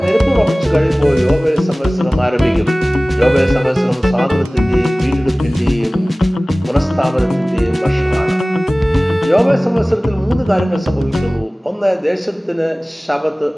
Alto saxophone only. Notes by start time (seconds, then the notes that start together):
Already playing: C#5
0.65 A4
1.05 B4
2.41 E4
2.67 F#4
3.22 B4
3.64 A4
3.76 G#4
4.03 A4
4.18 B4
4.29 A4
4.56 F#4
6.77 D#4
7.19 E4
7.58 F#4
8.69 A4
11.14 F#4